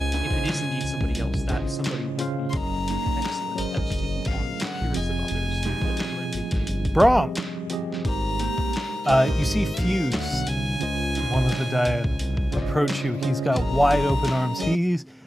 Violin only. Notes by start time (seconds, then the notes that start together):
Already playing: G#5
2.50 C6
2.56 A#5
3.59 D#5
4.28 F5
4.63 F#5
4.96 G#5
8.08 A#5
9.08 D#5
9.74 E5
9.78 F5
10.14 F#5
10.48 G#5
13.52 A5
13.60 A#5
14.62 D#5